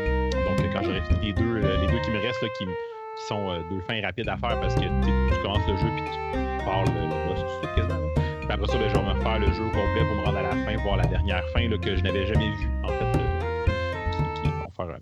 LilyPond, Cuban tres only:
\new Staff \with { instrumentName = "Cuban tres" } { \time 4/4 \key c \dorian \tempo 4 = 115 ees'8 c'4 f'4 c'4 ees'8 | r1 | r8 c''4 f'4 ees'4 g'8 | c'8 ees'4 c''4 f'8 c''8 ees'8~ |
ees'8 c''4 f'4 ees'4 g'8 | c'8 ees'4 c''4 f'8 c''8 ees'8~ | ees'8 c''4 f'4 ees'4 g'8 | }